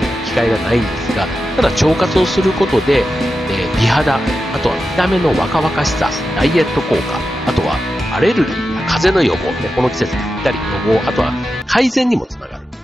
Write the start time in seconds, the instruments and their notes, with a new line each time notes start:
Already playing: picked electric bass B1
0.02 overdriven electric guitar A2 A3 C4 E4 A4, kick, snare, open hi-hat
0.29 picked electric bass E1, overdriven electric guitar E2 E3 G#3 B3 E4 G#4, open hi-hat
0.55 picked electric bass C#2, overdriven electric guitar G#3 B3 E4 G#4, open hi-hat
0.81 overdriven electric guitar G#3 B3 E4 G#4, kick, open hi-hat
0.96 picked electric bass G#1
1.09 snare, open hi-hat
1.35 picked electric bass F#1, overdriven electric guitar G#3 B3 E4 G#4, open hi-hat
1.49 snare
1.61 picked electric bass G#1, overdriven electric guitar G#2 D#3 G#3 B3 D#4 B4, kick, open hi-hat
1.89 kick, open hi-hat
2.02 picked electric bass G#2
2.15 overdriven electric guitar G#2 D#3 G#3 B3 D#4 B4, kick, snare, open hi-hat
2.42 picked electric bass A#1, overdriven electric guitar G#3 B3 D#4 B4, open hi-hat
2.66 picked electric bass B1, overdriven electric guitar B2 D#3 F#3 B3 D#4 B4, open hi-hat
2.94 overdriven electric guitar F#3 B3 D#4 B4, kick, open hi-hat
3.09 picked electric bass D#2
3.20 snare, open hi-hat
3.47 picked electric bass G#1, overdriven electric guitar F#3 B3 D#4 B4, open hi-hat
3.74 picked electric bass A1, overdriven electric guitar A2 A3 C4 E4 A4, kick, open hi-hat
4.00 kick, open hi-hat
4.15 picked electric bass A2
4.27 overdriven electric guitar A2 A3 C4 E4 A4, kick, snare, open hi-hat
4.54 picked electric bass E1, overdriven electric guitar E2 E3 G#3 B3 E4 G#4, open hi-hat
4.79 picked electric bass C#2, overdriven electric guitar G#3 B3 E4 G#4, open hi-hat
5.06 overdriven electric guitar G#3 B3 E4 G#4, kick, open hi-hat
5.20 picked electric bass G#1
5.34 snare, open hi-hat
5.59 picked electric bass E1, overdriven electric guitar G#3 B3 E4 G#4, open hi-hat
5.85 picked electric bass G#1, overdriven electric guitar G#2 D#3 G#3 B3 D#4 B4, kick, open hi-hat
6.14 open hi-hat
6.27 picked electric bass G#2
6.38 overdriven electric guitar G#2 D#3 G#3 B3 D#4 B4, kick, snare, open hi-hat
6.66 picked electric bass A1, overdriven electric guitar G#3 B3 D#4 B4, open hi-hat
6.92 picked electric bass B1, overdriven electric guitar B2 D#3 F#3 B3 D#4 B4, open hi-hat
7.08 snare
7.18 overdriven electric guitar F#3 B3 D#4 B4, kick, open hi-hat
7.33 picked electric bass D#2
7.47 snare, open hi-hat
7.71 picked electric bass B1, overdriven electric guitar F#3 B3 D#4 B4, kick, open hi-hat
7.98 picked electric bass A1, overdriven electric guitar A2, kick, floor tom, crash
8.25 overdriven electric guitar A3
8.39 picked electric bass A1, floor tom
8.51 overdriven electric guitar A3
8.65 picked electric bass F#1
8.78 picked electric bass E1, overdriven electric guitar E2, floor tom
9.04 overdriven electric guitar G#4, kick, floor tom
9.20 floor tom
9.33 overdriven electric guitar B3
9.46 picked electric bass E1
9.58 overdriven electric guitar G#4, snare, mid tom
9.83 overdriven electric guitar E4, floor tom
10.00 floor tom
10.12 picked electric bass G#1, overdriven electric guitar G#2, kick, floor tom
10.37 picked electric bass G#1, overdriven electric guitar D#3
10.53 floor tom
10.63 picked electric bass B1, overdriven electric guitar G#3
10.90 picked electric bass A#1, overdriven electric guitar B3, floor tom
11.19 picked electric bass B1, overdriven electric guitar B2, kick, floor tom
11.31 picked electric bass B1, floor tom
11.44 overdriven electric guitar B3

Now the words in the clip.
機会がないんですが、ただ腸活をすることで、えー、美肌、あとは見た目の若々しさ、ダイエット効果、あとはアレルギーや風邪の予防、ね、この季節にぴったり予防、あとは改善にもつながる。